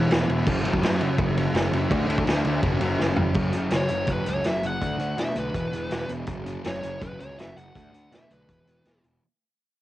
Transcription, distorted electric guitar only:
0.00 0.11 B2 loud
0.00 0.12 E3 loud
0.11 0.27 E2 medium
0.11 0.28 B2 loud
0.11 0.29 E3 loud
0.29 0.46 E2 loud
0.29 0.46 B2 medium
0.29 0.47 E3 loud
0.47 0.64 F#2 medium
0.47 0.65 C#3 medium
0.47 0.67 F#3 loud
0.65 0.81 F#2 medium
0.65 0.83 C#3 loud
0.65 0.84 F#3 medium
0.82 1.00 F#2 medium
0.82 1.01 C#3 loud
0.82 1.02 F#3 loud
1.01 1.17 F#2 medium
1.01 1.18 C#3 loud
1.01 1.20 F#3 loud
1.18 1.36 F#2 medium
1.18 1.37 C#3 medium
1.18 1.38 F#3 loud
1.37 1.53 F#2 loud
1.37 1.53 C#3 loud
1.37 1.55 F#3 loud
1.54 1.70 F#2 medium
1.54 1.71 C#3 medium
1.54 1.73 F#3 medium
1.72 1.89 F#2 medium
1.72 1.90 C#3 medium
1.72 1.91 F#3 loud
1.90 2.06 D3 medium
1.90 2.07 A3 medium
1.90 2.08 D4 loud
2.07 2.24 D3 medium
2.07 2.26 A3 loud
2.07 2.26 D4 loud
2.25 2.42 D3 medium
2.25 2.44 A3 loud
2.25 2.44 D4 loud
2.44 2.61 D3 loud
2.44 2.62 A3 medium
2.44 2.62 D4 loud
2.61 2.79 F#2 loud
2.61 2.80 C#3 loud
2.61 2.80 F#3 loud
2.80 2.98 F#2 medium
2.80 2.99 C#3 loud
2.80 2.99 F#3 loud
2.99 3.16 F#2 medium
2.99 3.17 C#3 medium
2.99 3.17 F#3 medium
3.18 3.34 F#2 medium
3.18 3.34 C#3 medium
3.18 3.35 F#3 medium
3.35 3.52 F#2 medium
3.35 3.53 C#3 medium
3.35 3.54 F#3 loud
3.53 3.71 F#2 medium
3.53 3.72 C#3 medium
3.53 3.73 F#3 medium
3.72 3.88 F#2 medium
3.72 3.90 C#3 medium
3.72 3.90 F#3 medium
3.90 4.07 F#2 medium
3.90 4.07 C#3 loud
3.90 4.08 F#3 loud
4.08 4.26 F#2 loud
4.08 4.26 C#3 loud
4.08 4.27 F#3 loud
4.27 4.43 F#2 medium
4.27 4.44 C#3 medium
4.27 4.45 F#3 medium
4.44 4.61 F#2 medium
4.44 4.62 C#3 medium
4.44 4.63 F#3 loud
4.63 4.80 F#2 medium
4.63 4.80 C#3 medium
4.63 4.81 F#3 medium
4.81 4.97 D3 medium
4.81 4.99 A3 medium
4.81 4.99 D4 loud
4.99 5.16 D3 medium
4.99 5.17 A3 medium
4.99 5.18 D4 medium
5.18 5.34 D3 medium
5.18 5.36 A3 loud
5.18 5.36 D4 medium
5.36 5.53 D3 medium
5.36 5.54 A3 medium
5.36 5.54 D4 medium
5.53 5.71 E2 medium
5.53 5.73 B2 loud
5.53 5.73 E3 loud
5.72 5.89 E2 medium
5.72 5.90 B2 medium
5.72 5.91 E3 medium
5.91 6.07 E2 medium
5.91 6.09 B2 loud
5.91 6.09 E3 loud
6.09 6.26 E2 medium
6.09 6.27 B2 medium
6.09 6.27 E3 medium
6.27 6.44 F#2 medium
6.27 6.45 C#3 medium
6.27 6.46 F#3 loud
6.45 6.63 F#2 medium
6.45 6.64 C#3 medium
6.45 6.65 F#3 medium
6.64 6.81 F#2 medium
6.64 6.82 C#3 medium
6.64 6.83 F#3 loud
6.82 6.99 F#2 medium
6.82 7.00 C#3 medium
6.82 7.01 F#3 loud
7.00 7.19 F#2 medium
7.00 7.20 C#3 medium
7.00 7.20 F#3 loud
7.20 7.37 F#2 medium
7.20 7.38 C#3 medium
7.20 7.39 F#3 medium
7.38 7.56 F#2 medium
7.38 7.57 C#3 medium
7.38 7.58 F#3 medium
7.57 7.74 F#2 medium
7.57 7.75 C#3 medium
7.57 7.75 F#3 loud
7.75 7.92 D3 medium
7.75 7.92 A3 medium
7.75 7.94 D4 medium
7.93 8.11 D3 medium
7.93 8.12 A3 medium
7.93 8.12 D4 loud
8.12 8.28 D3 medium
8.12 8.29 A3 medium
8.12 8.31 D4 medium
8.29 8.47 D3 medium
8.29 8.48 A3 medium
8.29 8.49 D4 medium
8.48 8.64 E2 medium
8.48 8.65 B2 medium
8.48 8.66 E3 medium
8.65 8.83 E2 medium
8.65 8.84 B2 medium
8.65 8.84 E3 medium
8.84 9.02 E2 medium
8.84 9.03 B2 medium
8.84 9.04 E3 medium
9.03 9.21 E2 medium
9.03 9.21 B2 medium
9.03 9.22 E3 medium

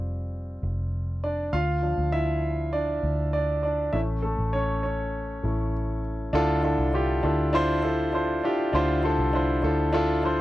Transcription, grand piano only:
0.00 1.55 G3 medium
0.00 1.54 C4 soft
0.00 1.54 F4 medium
1.24 1.51 D4 medium
1.24 1.51 D5 medium
1.53 2.10 F4 medium
1.53 2.15 F5 loud
1.82 3.89 F3 medium
1.82 2.72 D4 soft
2.12 2.70 E4 medium
2.12 2.75 E5 loud
2.73 3.30 D4 medium
2.73 3.32 D5 medium
3.33 3.62 D4 medium
3.33 3.61 D5 medium
3.63 3.92 D4 medium
3.63 3.94 D5 medium
3.93 4.23 A3 medium
3.93 4.54 C#4 soft
3.93 4.01 E4 medium
3.93 3.99 E5 medium
4.22 4.52 A3 medium
4.22 4.51 A4 medium
4.53 4.82 C#4 medium
4.53 4.81 C#5 medium
4.83 5.42 C#4 medium
4.83 6.00 C#5 medium
5.43 5.71 A3 soft
5.43 5.71 C#4 soft
5.43 5.71 E4 medium
6.33 7.20 D3 medium
6.33 6.56 D4 loud
6.33 6.56 E4 loud
6.33 6.57 F4 loud
6.33 6.57 A4 loud
6.63 6.86 D4 medium
6.63 6.86 E4 medium
6.63 6.86 F4 medium
6.63 6.87 A4 medium
6.93 7.16 D4 medium
6.93 7.16 E4 medium
6.93 7.16 F4 medium
6.93 7.17 G4 medium
7.23 7.46 D4 medium
7.23 7.46 E4 medium
7.23 7.46 F4 medium
7.23 7.47 A4 medium
7.53 7.76 D4 loud
7.53 7.76 E4 loud
7.53 7.76 F4 loud
7.53 7.77 C5 loud
7.83 8.06 D4 medium
7.83 8.06 E4 medium
7.83 8.06 F4 medium
7.83 8.07 A4 medium
8.13 8.36 D4 medium
8.13 8.36 E4 medium
8.13 8.36 F4 medium
8.13 8.37 C5 medium
8.44 8.66 D4 medium
8.44 8.66 E4 medium
8.44 8.67 F4 medium
8.44 8.67 G4 medium
8.73 9.60 D3 medium
8.73 8.96 D4 loud
8.73 8.96 E4 medium
8.73 8.97 F4 loud
8.73 8.97 C5 loud
9.03 9.26 D4 medium
9.03 9.26 E4 medium
9.03 9.26 F4 medium
9.03 9.27 A4 loud
9.33 9.56 D4 medium
9.33 9.56 E4 medium
9.33 9.57 F4 medium
9.33 9.57 C5 medium
9.62 9.86 D4 medium
9.62 9.86 E4 medium
9.62 9.86 F4 medium
9.62 9.86 A4 loud
9.93 10.16 D4 loud
9.93 10.16 E4 loud
9.93 10.16 F4 loud
9.93 10.17 A4 loud
10.23 10.40 D4 medium
10.23 10.40 E4 medium
10.23 10.40 F4 medium
10.23 10.40 C5 medium

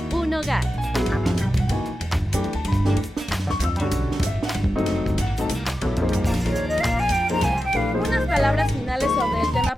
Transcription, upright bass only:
0.00 0.10 D#2 medium
0.11 0.42 C#2 medium
0.42 0.73 B1 medium
0.74 1.05 A#1 medium
1.06 1.37 G#1 medium
1.37 1.68 B1 medium
1.69 1.88 D#2 medium
1.89 muted upright bass stroke soft
2.01 2.32 E2 medium
2.33 2.44 F#2 medium
2.44 2.54 E2 medium
2.54 2.64 D2 medium
2.65 2.96 G2 loud
2.96 3.15 E2 medium
3.17 muted upright bass stroke soft
3.28 3.59 F#2 medium
3.59 3.90 D2 medium
3.91 4.10 B1 medium
4.11 muted upright bass stroke soft
4.22 4.54 A1 medium
4.55 4.85 G1 medium
4.86 5.05 F1 medium
5.18 5.49 A1 medium
5.49 5.81 C2 medium
5.81 6.12 A#1 medium
6.13 6.44 F2 medium
6.45 6.76 D#2 medium
6.78 7.08 C#2 medium
7.10 7.40 F2 medium
7.41 7.72 C#2 medium
7.73 8.04 A#1 medium
8.05 8.36 C2 medium
8.37 8.67 G#1 medium
8.68 8.87 A#1 medium
8.88 muted upright bass stroke soft
9.00 9.31 C#2 medium
9.32 9.63 D#2 medium
9.64 9.69 F2 medium

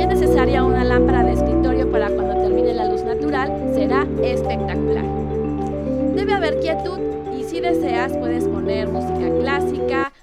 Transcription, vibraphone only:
0.00 0.16 F#5 medium
0.25 0.44 B4 loud
0.54 0.72 F#5 medium
0.82 1.00 B4 loud
1.10 1.28 F#5 medium
1.37 1.56 D5 medium
1.66 1.84 A4 loud
1.93 2.12 D5 medium
2.22 2.40 F#5 medium
2.50 2.68 B4 loud
2.77 2.96 F#5 medium
3.06 3.24 A4 medium
3.34 3.52 G5 medium
3.62 3.80 C5 medium
3.89 4.08 G4 medium
4.17 4.36 C5 medium
4.45 4.64 G5 medium
4.74 4.92 A4 loud
5.02 5.20 G5 medium
5.30 5.48 A4 medium
5.58 5.76 G5 medium
5.86 6.04 C5 medium
6.14 6.32 G4 medium
6.43 6.61 C5 medium
6.70 6.88 G5 medium
6.98 7.16 A4 medium
7.26 7.44 G5 medium
7.54 7.72 B4 medium
7.82 8.01 F#5 medium
8.10 8.29 D5 medium
8.38 8.57 G4 medium
8.66 8.85 D5 medium
8.94 9.13 F#5 medium
9.23 9.41 B4 medium
9.50 9.69 F#5 medium
9.79 9.97 B4 medium

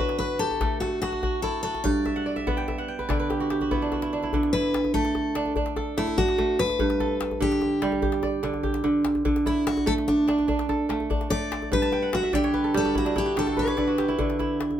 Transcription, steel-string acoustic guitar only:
0.00 0.17 B4 medium
0.18 0.38 B4 medium
0.39 0.80 A4 medium
0.80 1.00 F#4 medium
1.02 1.42 F#4 medium
1.42 1.62 A4 medium
1.63 1.85 A4 medium
1.84 3.87 D5 medium
4.53 4.93 B4 medium
4.94 5.52 A4 medium
5.98 6.16 E4 medium
6.18 6.60 F#4 loud
6.59 7.37 B4 loud
7.42 7.99 G4 medium
9.47 9.66 E4 medium
9.67 9.87 F#4 medium
9.87 9.93 A4 loud
10.08 10.65 D4 medium
11.30 11.69 D5 medium
11.73 12.15 B4 medium
12.15 12.33 F#4 medium
12.35 12.76 G4 medium
12.77 12.95 A4 loud
12.98 13.17 F#4 medium
13.18 13.38 G4 medium
13.39 13.58 A4 medium
13.59 14.56 B4 medium

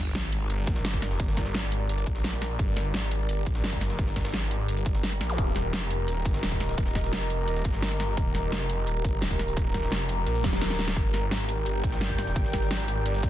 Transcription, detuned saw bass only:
0.00 0.14 G1 loud
0.15 0.49 G#1 loud
0.50 0.66 G1 medium
0.67 0.83 A#1 loud
0.85 1.18 G1 medium
1.20 1.53 G1 loud
1.55 1.88 G#1 loud
1.89 2.06 G1 medium
2.07 2.58 A#1 loud
2.59 2.93 G1 loud
2.94 3.28 G#1 loud
3.29 3.45 G1 loud
3.46 3.62 A#1 loud
3.64 3.97 G1 loud
3.99 4.32 G1 loud
4.34 4.67 G#1 loud
4.68 5.19 G1 loud
5.21 5.37 A#1 loud
5.38 5.72 D#1 loud
5.73 6.07 F1 loud
6.08 6.24 D#1 medium
6.25 6.42 G1 loud
6.43 6.76 D#1 loud
6.78 7.11 D#1 loud
7.13 7.46 F1 loud
7.48 7.64 D#1 medium
7.65 8.16 G1 loud
8.17 8.51 D#1 loud
8.52 8.86 F1 loud
8.87 9.03 D#1 loud
9.04 9.21 G1 loud
9.22 9.55 D#1 medium
9.57 9.90 D#1 loud
9.92 10.25 F1 loud
10.27 10.43 A#1 medium
10.44 10.95 D#1 loud
10.96 11.30 G1 loud
11.31 11.65 G#1 loud
11.66 11.82 G1 medium
11.84 12.00 A#1 loud
12.01 12.35 G1 medium
12.36 12.69 G1 medium
12.71 13.04 G#1 loud
13.06 13.22 G1 medium
13.23 13.29 A#1 loud

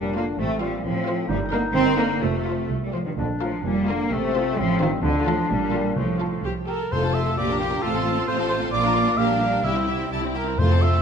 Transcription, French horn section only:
0.00 0.16 A#2 medium
0.16 0.39 D3 medium
0.39 0.61 C3 medium
0.61 0.83 A#2 medium
0.84 1.29 A2 medium
1.29 1.39 A#2 medium
1.51 1.62 D3 medium
1.74 1.97 D#3 medium
1.97 2.21 D3 medium
2.21 2.69 C3 medium
2.80 2.92 A#2 soft
2.93 3.05 A2 soft
3.05 3.17 G2 soft
3.17 3.28 F2 medium
3.41 3.52 A2 soft
3.63 3.74 A#2 medium
3.88 4.10 D3 medium
4.10 4.56 C3 medium
4.56 4.79 A2 medium
4.79 5.02 G2 medium
5.02 5.12 F2 medium
5.26 5.36 A2 medium
5.49 5.95 A#2 medium
5.96 6.44 A2 medium
6.91 7.35 A3 soft
6.91 7.35 F4 soft
7.37 7.83 A#3 soft
7.37 7.82 F4 soft
7.83 8.27 C4 soft
7.83 8.27 F4 medium
8.28 8.72 C4 medium
8.28 8.71 F4 medium
8.72 9.17 A#3 medium
8.72 9.17 F4 medium
9.18 9.64 G3 medium
9.18 9.63 G4 medium
9.65 10.34 G3 soft
9.65 10.34 G4 soft
10.59 11.02 A3 soft
10.59 11.02 F4 soft

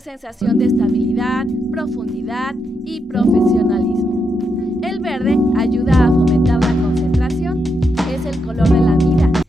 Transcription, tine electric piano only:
0.41 3.13 G3 medium
0.41 3.14 A3 medium
0.48 3.16 B3 medium
0.48 3.18 D4 medium
0.54 3.19 F#4 medium
3.15 5.18 G3 medium
3.15 5.19 A3 medium
3.21 5.21 B3 medium
3.21 5.23 D4 soft
3.27 3.31 F4 medium
3.34 5.27 F#4 medium
5.22 5.90 G3 soft
5.22 5.92 A3 soft
5.22 5.93 B3 soft
5.27 5.94 D4 soft
5.27 5.95 F#4 soft
5.87 8.57 C2 medium
5.87 8.59 E3 medium
5.92 8.61 G3 soft
5.92 8.62 B3 medium
5.97 8.64 D4 medium
5.97 8.65 F#4 medium
8.58 9.43 C2 medium
8.58 9.43 E3 medium
8.63 9.43 G3 medium
8.63 9.43 B3 medium
8.68 9.43 D4 medium
8.68 9.43 F#4 medium

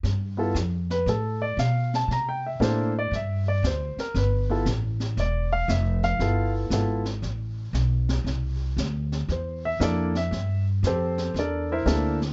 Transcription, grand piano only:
0.37 0.53 B3 medium
0.37 0.53 E4 soft
0.37 0.54 F4 medium
0.37 0.54 A4 medium
0.91 1.07 B4 medium
1.09 1.41 A4 medium
1.42 1.58 D5 medium
1.59 1.92 F5 medium
1.95 2.10 A5 medium
2.12 2.27 A#5 medium
2.29 2.44 G5 medium
2.46 2.62 E5 medium
2.60 2.91 A#3 medium
2.60 2.91 D4 medium
2.60 2.92 E4 medium
2.60 2.92 A4 medium
2.60 2.95 C5 medium
2.99 3.13 D5 medium
3.15 3.47 E5 medium
3.48 3.64 D5 medium
3.67 3.98 C5 medium
4.00 4.15 A#4 medium
4.17 4.64 B4 medium
4.50 4.65 B3 medium
4.50 4.65 E4 soft
4.50 4.65 F4 medium
4.50 4.66 A4 medium
5.20 5.52 D5 medium
5.53 5.69 F5 medium
5.69 6.02 E5 medium
6.04 6.52 F5 medium
6.20 6.70 B3 medium
6.20 6.70 E4 medium
6.20 6.71 F4 medium
6.20 6.71 A4 medium
6.72 7.03 B3 medium
6.72 7.03 E4 soft
6.72 7.03 F4 soft
6.72 7.04 A4 medium
9.32 9.64 C5 medium
9.65 9.81 E5 medium
9.80 10.12 A#3 medium
9.80 10.12 D4 medium
9.80 10.12 E4 medium
9.80 10.13 A4 medium
9.80 10.15 D5 medium
10.17 10.64 E5 medium
10.87 11.34 C4 medium
10.87 11.33 G4 medium
10.87 11.33 A4 medium
10.87 11.33 C5 medium
11.39 11.71 D4 medium
11.39 11.71 A4 medium
11.39 11.71 A#4 medium
11.39 11.70 D5 medium
11.72 11.85 E4 medium
11.72 12.19 A#4 medium
11.72 12.19 C5 medium
11.72 12.19 E5 medium
11.86 12.17 A#3 medium
11.86 12.17 D4 medium
11.86 12.18 E4 medium
11.86 12.18 A4 medium

